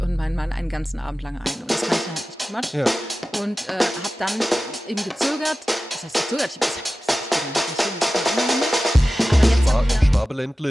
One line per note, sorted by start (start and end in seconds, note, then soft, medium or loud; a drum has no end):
0.00 1.44 F1 medium
1.46 kick loud
1.46 closed hi-hat medium
1.69 snare medium
1.69 closed hi-hat medium
1.82 snare soft
1.92 snare loud
1.92 closed hi-hat medium
2.16 closed hi-hat medium
2.40 closed hi-hat medium
2.63 kick medium
2.63 closed hi-hat medium
2.86 snare loud
2.86 closed hi-hat medium
3.10 closed hi-hat medium
3.23 kick medium
3.34 kick loud
3.34 closed hi-hat medium
3.57 closed hi-hat medium
3.69 kick medium
3.80 snare loud
3.80 closed hi-hat medium
3.93 closed hi-hat soft
4.04 closed hi-hat medium
4.27 closed hi-hat medium
4.40 snare soft
4.51 snare loud
4.51 closed hi-hat medium
4.74 closed hi-hat medium
4.97 closed hi-hat medium
5.10 kick medium
5.21 snare soft
5.21 closed hi-hat medium
5.45 closed hi-hat medium
5.68 snare medium
5.68 closed hi-hat medium
5.91 closed hi-hat medium
6.15 snare medium
6.15 closed hi-hat medium
6.39 closed hi-hat medium
6.61 snare medium
6.61 closed hi-hat medium
6.85 closed hi-hat medium
7.09 snare medium
7.09 closed hi-hat medium
7.32 snare medium
7.32 closed hi-hat medium
7.55 snare medium
7.55 closed hi-hat medium
7.67 closed hi-hat soft
7.78 snare medium
7.78 closed hi-hat medium
8.01 snare medium
8.01 closed hi-hat medium
8.15 snare medium
8.25 snare medium
8.25 closed hi-hat medium
8.38 snare medium
8.49 snare loud
8.49 closed hi-hat medium
8.61 snare medium
8.73 snare loud
8.73 closed hi-hat medium
8.85 snare medium
8.95 9.06 F1 loud
8.95 kick loud
8.95 closed hi-hat medium
8.95 crash medium
9.19 snare medium
9.19 closed hi-hat medium
9.32 9.68 C2 medium
9.32 snare soft
9.43 snare loud
9.43 closed hi-hat medium
9.66 9.99 F1 medium
9.66 closed hi-hat medium
9.89 closed hi-hat medium
10.02 10.11 F1 medium
10.13 kick loud
10.13 closed hi-hat medium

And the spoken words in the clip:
und meinen Mann einen ganzen Abend lang ein. Und das fand ich dann halt nicht too much. Ja. Und äh, habe dann ähm, eben gezögert. Was heißt gezögert? Ich habe gesagt, ich gehe da halt nicht hin, das ist mir unangenehm. Aber Im, jetzt Schwa ich ja... Im Schwabeländle